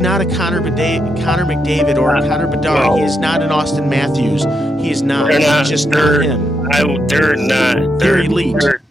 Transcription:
0.00 1.27 E2 soft
0.00 0.26 B3 soft
0.00 0.57 B4 medium
0.16 0.32 A3 soft
0.31 0.58 B3 soft
0.46 0.74 G#3 soft
0.55 0.81 G#4 medium
0.65 0.92 B2 soft
0.79 0.98 A2 soft
0.79 1.30 E5 medium
0.96 1.24 G#3 soft
1.13 1.31 B2 soft
1.28 2.80 D2 soft
1.28 1.80 F#5 medium
1.47 1.74 D4 soft
1.63 1.81 C#4 soft
1.79 2.08 D4 soft
1.79 2.32 D5 medium
1.97 2.25 A3 soft
2.16 2.44 A2 soft
2.31 2.51 G#2 soft
2.31 2.84 F#5 medium
2.49 2.78 A3 soft
2.67 2.85 A2 soft
2.83 4.38 G2 soft
2.83 3.30 G5 medium
3.01 3.30 D4 soft
3.20 3.37 C4 soft
3.30 3.37 E5 soft
3.36 3.65 D4 soft
3.36 3.89 D5 medium
3.55 3.83 A#3 soft
3.72 4.00 D3 soft
3.90 4.07 C3 soft
4.07 4.36 A#3 soft
4.25 4.43 D3 soft
4.41 5.99 A2 soft
4.41 5.22 E5 medium
4.60 4.89 C#4 soft
4.78 4.96 B3 soft
4.96 5.24 C#4 soft
5.15 5.43 A3 soft
5.20 6.01 C#5 medium
5.31 5.60 E3 soft
5.50 5.67 D3 soft
5.68 5.96 A3 soft
5.85 6.03 E3 soft
6.01 7.14 E2 soft
6.01 6.87 G#4 medium
6.21 6.51 B3 soft
6.41 6.59 A3 soft
6.58 6.90 B3 soft
6.78 7.10 F#3 soft
6.86 7.17 B4 soft
6.99 7.18 B2 soft
7.16 7.75 A2 soft
7.16 7.73 A4 soft
7.39 7.70 G3 soft
7.59 7.75 C#4 soft
7.59 7.75 E4 soft
7.75 8.02 D2 soft
7.75 8.55 A4 soft
8.02 8.27 F#3 soft
8.02 8.26 A3 soft
8.02 8.26 E4 soft
8.29 8.53 F#3 soft
8.29 8.53 A3 soft
8.29 8.53 E4 soft
8.54 8.72 F#3 soft
8.54 8.72 A3 soft
8.54 8.72 E4 soft
8.54 8.72 D5 soft

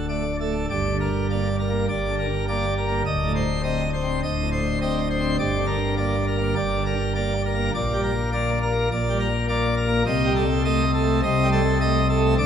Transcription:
0.00 0.66 D1 medium
0.00 0.66 D2 medium
0.09 0.23 A3 medium
0.09 0.36 D5 medium
0.40 0.54 A3 medium
0.40 0.66 A4 medium
0.70 1.87 G1 medium
0.70 1.87 G2 medium
0.70 0.96 D5 medium
0.91 1.08 D3 medium
1.00 1.26 A#4 medium
1.30 1.47 A#3 medium
1.30 1.56 D5 medium
1.59 1.85 A#4 medium
1.69 1.86 A#3 medium
1.89 3.03 G1 medium
1.89 3.03 G2 medium
1.89 2.15 D5 medium
2.09 2.26 D3 medium
2.19 2.45 A#4 medium
2.48 2.65 A#3 medium
2.48 2.74 D5 medium
2.78 3.02 A#4 medium
2.86 3.03 A#3 medium
3.06 4.21 D1 medium
3.06 4.21 D2 medium
3.06 3.32 D#5 medium
3.26 3.43 A2 medium
3.36 3.61 C5 medium
3.63 3.81 C4 medium
3.63 3.90 D#5 medium
3.94 4.20 C5 medium
4.03 4.21 C4 medium
4.23 5.37 D1 medium
4.23 5.37 D2 medium
4.23 4.49 D#5 medium
4.43 4.60 A2 medium
4.52 4.78 C5 medium
4.82 4.99 C4 medium
4.82 5.08 D#5 medium
5.10 5.35 C5 medium
5.20 5.37 C4 medium
5.39 6.54 G1 medium
5.39 6.54 G2 medium
5.39 5.66 D5 loud
5.58 5.76 D3 medium
5.67 5.94 A#4 medium
5.97 6.15 A#3 medium
5.97 6.24 D5 medium
6.27 6.54 A#4 medium
6.38 6.55 A#3 medium
6.56 7.70 G1 medium
6.56 7.70 G2 medium
6.56 6.83 D5 medium
6.76 6.94 D3 medium
6.86 7.12 A#4 medium
7.15 7.33 A#3 medium
7.15 7.42 D5 medium
7.45 7.70 A#4 medium
7.54 7.71 A#3 medium
7.75 8.90 A#1 medium
7.75 8.89 A#2 loud
7.75 8.01 D5 loud
7.94 8.11 G3 medium
8.03 8.29 A#4 medium
8.33 8.50 A#3 medium
8.33 8.59 D5 medium
8.62 8.88 A#4 medium
8.71 8.88 A#3 medium
8.91 10.04 A#1 medium
8.91 10.03 A#2 medium
8.91 9.17 D5 medium
9.10 9.27 G3 medium
9.20 9.46 A#4 medium
9.49 9.66 A#3 medium
9.49 9.75 D5 medium
9.77 10.02 A#4 medium
9.87 10.04 A#3 medium
10.07 11.22 C2 loud
10.07 11.21 C3 loud
10.07 10.33 D#5 loud
10.26 10.43 G3 medium
10.36 10.62 A4 medium
10.65 10.82 A3 medium
10.65 10.91 D#5 medium
10.94 11.20 A4 medium
11.03 11.21 A3 medium
11.23 12.36 C2 loud
11.23 12.36 C3 loud
11.23 11.49 D#5 loud
11.43 11.60 G3 medium
11.52 11.78 A4 loud
11.81 11.98 A3 medium
11.81 12.07 D#5 medium
12.09 12.34 A4 medium
12.19 12.35 A3 medium
12.38 12.46 D2 loud
12.38 12.46 D3 loud
12.38 12.46 D5 loud

